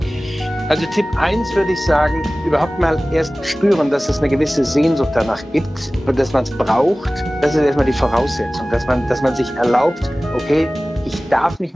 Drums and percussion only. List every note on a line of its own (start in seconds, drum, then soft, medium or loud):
0.02 kick medium
0.02 crash medium
0.02 low conga medium
0.38 closed hi-hat medium
0.38 muted conga soft
0.58 closed hi-hat medium
0.58 high conga medium
0.75 snare loud
0.75 closed hi-hat medium
0.75 muted conga soft
1.13 kick loud
1.13 closed hi-hat medium
1.33 closed hi-hat soft
1.33 low conga medium
1.50 closed hi-hat medium
1.50 muted conga soft
1.87 kick loud
1.87 closed hi-hat medium
1.87 high conga medium
2.07 kick medium
2.07 closed hi-hat medium
2.24 snare loud
2.24 closed hi-hat loud
2.24 muted conga soft
2.24 high conga medium
2.61 closed hi-hat medium
2.61 low conga medium
2.81 kick medium
2.81 closed hi-hat medium
2.98 kick loud
2.98 closed hi-hat medium
2.98 muted conga soft
2.98 low conga medium
3.35 closed hi-hat medium
3.54 closed hi-hat medium
3.54 high conga medium
3.71 snare loud
3.71 closed hi-hat medium
3.71 muted conga soft
4.08 kick loud
4.08 closed hi-hat medium
4.08 muted conga soft
4.29 closed hi-hat soft
4.29 low conga medium
4.46 closed hi-hat medium
4.46 muted conga soft
4.83 snare soft
4.83 closed hi-hat medium
4.83 high conga medium
5.04 kick loud
5.04 closed hi-hat medium
5.20 snare loud
5.20 closed hi-hat loud
5.20 high conga medium
5.57 closed hi-hat medium
5.57 muted conga soft
5.57 low conga medium
5.78 closed hi-hat medium
5.94 kick loud
5.94 closed hi-hat medium
5.94 muted conga soft
5.94 low conga medium
6.14 closed hi-hat soft
6.30 closed hi-hat medium
6.51 closed hi-hat medium
6.51 high conga medium
6.67 snare loud
6.67 closed hi-hat loud
6.67 muted conga soft
6.88 closed hi-hat soft
7.05 kick medium
7.05 closed hi-hat medium
7.25 closed hi-hat soft
7.25 low conga medium
7.42 closed hi-hat loud
7.79 kick loud
7.79 snare soft
7.79 closed hi-hat medium
7.79 muted conga soft
7.79 high conga medium
8.00 kick medium
8.00 closed hi-hat medium
8.17 snare loud
8.17 closed hi-hat loud
8.17 muted conga soft
8.17 high conga medium
8.36 closed hi-hat soft
8.54 closed hi-hat medium
8.54 muted conga soft
8.54 low conga medium
8.74 kick medium
8.74 closed hi-hat medium
8.90 kick medium
8.90 closed hi-hat medium
8.90 low conga medium
9.27 closed hi-hat medium
9.27 muted conga soft
9.27 high conga medium
9.47 closed hi-hat medium
9.47 high conga medium
9.63 snare loud
9.63 closed hi-hat loud
9.63 muted conga soft
10.00 kick loud
10.00 closed hi-hat medium
10.00 muted conga soft
10.22 closed hi-hat medium
10.22 low conga medium
10.39 closed hi-hat medium
10.59 closed hi-hat soft
10.75 closed hi-hat medium
10.75 high conga medium
10.96 kick medium
10.96 closed hi-hat medium
11.12 snare loud
11.12 closed hi-hat loud
11.12 muted conga soft
11.12 high conga medium
11.33 closed hi-hat soft
11.49 closed hi-hat medium
11.49 muted conga soft
11.49 low conga medium